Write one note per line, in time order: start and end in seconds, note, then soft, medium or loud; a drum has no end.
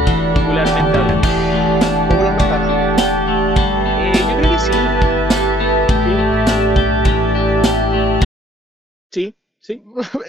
0.00 0.12 B2 medium
0.00 0.68 A3 medium
0.00 0.35 D4 medium
0.00 0.64 F#4 medium
0.00 1.21 F#5 medium
0.06 1.19 E1 loud
0.06 1.23 E3 medium
0.06 1.22 G4 medium
0.06 1.22 D5 medium
0.06 1.22 A5 medium
0.06 kick medium
0.06 ride medium
0.36 1.81 D4 medium
0.36 kick medium
0.65 1.23 G4 medium
0.65 snare medium
0.80 high tom medium
0.94 1.52 A3 medium
0.94 mid tom medium
1.09 floor tom medium
1.23 1.65 E1 loud
1.23 3.56 E3 medium
1.23 3.54 G4 medium
1.23 2.10 G4 medium
1.23 3.54 D5 medium
1.23 3.54 F#5 medium
1.23 8.18 A5 medium
1.23 kick loud
1.23 crash medium
1.52 2.39 A3 medium
1.68 2.09 E1 medium
1.81 2.69 D4 medium
1.81 snare loud
1.81 ride medium
1.81 tambourine medium
2.11 2.38 F#1 medium
2.11 2.98 G4 medium
2.11 kick medium
2.39 3.58 E1 loud
2.39 3.27 A3 medium
2.39 kick medium
2.39 ride medium
2.69 4.15 D4 medium
2.98 3.57 G4 medium
2.98 snare loud
2.98 ride medium
2.98 tambourine medium
3.28 3.85 A3 medium
3.56 3.98 G1 loud
3.56 5.93 G3 medium
3.56 8.19 G4 medium
3.56 4.44 A4 medium
3.56 5.87 B4 medium
3.56 8.19 E5 medium
3.56 kick loud
3.56 ride medium
3.86 4.72 B3 medium
4.00 4.41 G1 loud
4.14 5.02 E4 medium
4.14 snare loud
4.14 ride medium
4.14 tambourine medium
4.43 4.74 A1 loud
4.43 5.31 A4 medium
4.43 kick medium
4.72 5.85 G1 loud
4.72 5.59 B3 medium
4.72 ride medium
5.02 6.47 E4 medium
5.02 kick medium
5.30 5.90 A4 medium
5.30 snare loud
5.30 ride medium
5.30 tambourine medium
5.60 5.95 B3 medium
5.89 6.31 A1 loud
5.89 8.22 A2 medium
5.89 6.75 G4 medium
5.89 8.25 D5 medium
5.89 kick loud
5.89 ride medium
6.18 7.93 A3 medium
6.32 6.74 A1 loud
6.46 7.35 D4 medium
6.46 snare loud
6.46 ride medium
6.46 tambourine medium
6.76 7.04 B1 loud
6.76 7.63 G4 medium
6.76 kick medium
7.05 8.18 A1 loud
7.05 8.25 E3 medium
7.05 kick medium
7.05 ride medium
7.35 8.25 D4 medium
7.64 8.22 G4 medium
7.64 snare loud
7.64 ride medium
7.64 tambourine medium
7.93 8.25 A3 medium
8.21 8.25 A4 medium
8.21 8.25 F#5 medium
8.21 8.25 B5 medium
8.21 ride medium